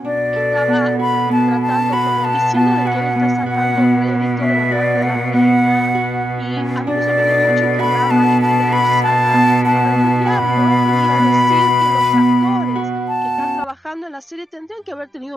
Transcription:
<<
  \new Staff \with { instrumentName = "Flute" } { \time 11/8 \key b \minor \tempo 4 = 97 d''4. b''8 a''8 a''8 b''8 a''8 a''8 fis''4 | fis''4 r8 e''8 d''8 fis''8 fis''2 r8 | d''4. b''8 a''8 a''8 b''8 a''4 a''4 | b''1~ b''8 a''4 | }
  \new Staff \with { instrumentName = "Harp" } { \time 11/8 \key b \minor d'8 a'8 b8 fis'8 b4 fis'4 b8 fis'8 b8 | fis'8 b8 fis'8 b8 fis'4 b4 fis'4 cis'8 | d'8 a'8 b8 fis'8 b4 fis'4 b8 fis'8 b8 | fis'8 b8 fis'8 b8 fis'4 b4 fis'4 cis'8 | }
  \new Staff \with { instrumentName = "Cello" } { \clef bass \time 11/8 \key b \minor b,1~ b,4.~ | b,1~ b,4. | b,1~ b,4.~ | b,1~ b,8 r4 | }
>>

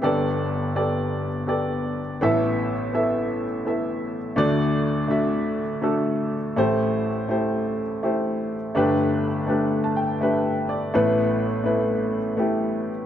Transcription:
<<
  \new Staff \with { instrumentName = "Upright piano" } { \time 3/4 \key a \dorian \tempo 4 = 83 << { r2. | r2. | r2. | r2. |
r4 \tuplet 3/2 { r8. a''16 g''8 e''4 d''8 } | r2. | } \\ { <b g' a' d''>8 r8 <b g' a' d''>8 r8 <b g' a' d''>8 r8 | <b e' a' e''>8 r8 <b e' a' e''>8 r8 <b e' a' e''>8 r8 | <a d' fis' d''>8 r8 <a d' fis' e''>8 r8 <a d' fis' a'>8 r8 | <a e' g' c''>8 r8 <a e' g' c''>8 r8 <a e' g' c''>8 r8 |
<a d' g' b'>8 r8 <a d' g' b'>8 r8 <a d' g' b'>8 r8 | <a b e' b'>8 r8 <a b e' b'>8 r8 <a b e' g'>8 r8 | } >> }
  \new Staff \with { instrumentName = "Upright piano" } { \clef bass \time 3/4 \key a \dorian <g,, g,>2. | <a,, a,>2. | <d, d>2. | <a,, a,>2. |
<g,, g,>2. | <a,, a,>2. | }
>>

